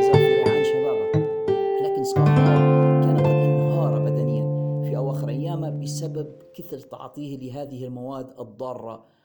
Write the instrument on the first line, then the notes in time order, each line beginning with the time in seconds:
steel-string acoustic guitar
Already playing: C4 G4
0.13 D3 A4
0.46 A4
1.13 D#3
1.48 G4
2.16 D3
2.26 A3
2.36 C4
2.46 F4
2.56 C5
3.18 C5
3.24 A5